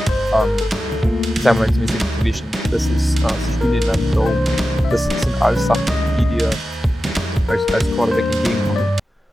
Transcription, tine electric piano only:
0.09 C5
0.41 A#4
0.61 A4
0.73 A4
1.04 A3 A#3 F4
2.64 E3 B3 D#4
3.61 A#4
3.93 E3 A#3 D4
4.21 B4
4.26 C5
4.85 E5
4.91 D5
5.23 C#5
5.55 D#3 G#3 C#4 B4
5.75 C#5
5.89 D#5
7.49 A#4
7.80 G3 A#3 D4
8.11 C5
8.76 D5

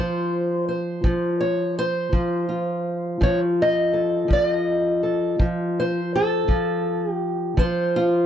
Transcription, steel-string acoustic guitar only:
Already playing: F3 F4 C5
0.69 C5
1.04 F3
1.41 C#5
1.79 C5
2.12 F3
2.49 F4
3.21 F3 C#5
3.62 D#5
3.93 A4
4.28 F3
4.33 D5
4.46 D#5
5.03 A4
5.39 F3
5.80 C5
6.16 A4
6.48 F3
7.12 G4
7.57 F3 C5
7.96 F4

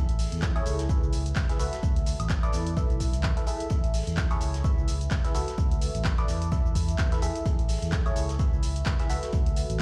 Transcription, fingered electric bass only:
Already playing: A1
0.32 E2
0.66 C#2
1.03 C#2
1.36 C#2
1.83 D2
2.20 A1
2.53 E2
2.90 B1
3.24 E2
3.71 A1
4.07 E2
4.41 C#2
4.78 C#2
5.11 C#2
5.58 D2
5.95 A1
6.29 E2
6.65 E2
6.99 E2
7.46 A1
7.82 E2
8.16 C#2
8.53 C#2
8.86 C#2
9.33 D2
9.70 A1

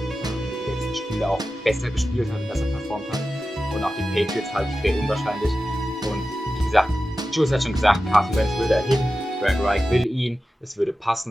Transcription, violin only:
Already playing: B4
0.10 C#5
0.23 B4
2.26 C#5
2.98 C#5
3.11 E5
3.56 B5
3.71 G#5
4.29 F#5
4.72 G#5
4.88 A5
5.14 B5
8.05 F#5
8.34 G#5
8.92 F#5
9.51 E5

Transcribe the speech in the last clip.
ähm, die letzten Spiele auch besser gespielt hat und besser performt hat. Und auch die Patriots halte ich für unwahrscheinlich. Und wie gesagt, Jules hat schon gesagt, Carson Wentz will dahin, Frank Reich will ihn, es würde passen,